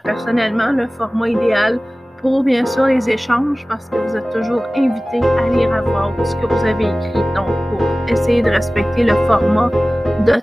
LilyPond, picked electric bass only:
\new Staff \with { instrumentName = "Picked electric bass" } { \clef bass \time 4/4 \key f \minor \tempo 4 = 93 r1 | r1 | f,,8 f,,8 f,,8 f,,8 f,,8 f,8 f,,8 f,,8 | f,,8 f,,8 f,,8 f,,8 f,,8 f,8 f,,8 f,,8 | }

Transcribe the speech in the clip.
personnellement le format idéal pour bien sûr les échanges parce que vous êtes toujours invité à lire à voix haute ce que vous avez écrit. Donc, pour essayer de respecter le format de